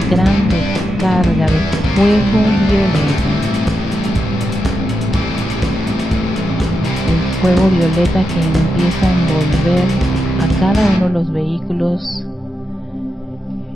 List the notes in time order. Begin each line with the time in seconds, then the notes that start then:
0.01 A1 A2 E3, ride
0.15 snare
0.26 D2 D3 A3, kick, ride
0.37 A1 A2 E3
0.50 G2 G3 D4 G4, kick, ride
0.74 A1 A2 E3, snare, ride
0.98 A1 A2 E3, ride
1.11 A1 A2 E3
1.23 A1 A2 E3, kick, ride
1.47 E2 E3 B3 E4, kick, ride
1.72 A1 A2 E3, snare, ride
1.84 D#2 D#3 A#3, kick
1.96 C2 C3 G3 C4, ride
2.09 snare
2.21 high tom
2.33 high tom
2.44 D2 D3 A3 D4
2.57 mid tom
2.68 A1 A2 E3 A3, kick
2.94 E2 E3 B3, snare
3.05 D2 D3 A3, snare
3.17 A1 A2 E3 A3 C4, kick, closed hi-hat
3.21 E4
3.42 A1, closed hi-hat
3.54 closed hi-hat
3.67 A1, kick, snare, closed hi-hat
3.92 A1, closed hi-hat
4.04 closed hi-hat
4.15 A1, kick, closed hi-hat
4.41 A1, closed hi-hat
4.52 closed hi-hat
4.64 A1, kick, snare, closed hi-hat
4.89 A1, closed hi-hat
5.01 closed hi-hat
5.12 A1 A2 E3 A3 C4, kick, closed hi-hat
5.16 E4
5.38 A1, closed hi-hat
5.50 closed hi-hat
5.62 A1, kick, snare, closed hi-hat
5.87 A1, closed hi-hat
5.99 snare, closed hi-hat
6.11 A1, kick, closed hi-hat
6.36 A1, closed hi-hat
6.60 A1, kick, snare, closed hi-hat
6.83 C2 C3 E3 G3, closed hi-hat
6.87 C4 E4
6.96 closed hi-hat
7.08 C2, kick, closed hi-hat
7.33 C2, closed hi-hat
7.45 closed hi-hat
7.57 C2, kick, snare, closed hi-hat
7.81 C2, closed hi-hat
7.93 closed hi-hat
8.05 C2, kick, closed hi-hat
8.29 C2, closed hi-hat
8.42 closed hi-hat
8.54 C2, kick, snare, closed hi-hat
8.78 C2 C3 E3 G3 C4 E4, closed hi-hat
8.91 closed hi-hat
9.03 C2, kick, closed hi-hat
9.27 C2, closed hi-hat
9.41 closed hi-hat
9.52 C2, kick, snare, closed hi-hat
9.76 C2, closed hi-hat
9.89 snare, closed hi-hat
10.01 C2, kick, snare
10.15 snare
10.25 C2
10.39 snare
10.50 C2, kick, snare
10.75 A1 A2 E3 A3 C4 E4 A4, kick, crash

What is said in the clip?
gran descarga de fuego violeta. Un fuego violeta que empieza a envolver a cada uno de los vehículos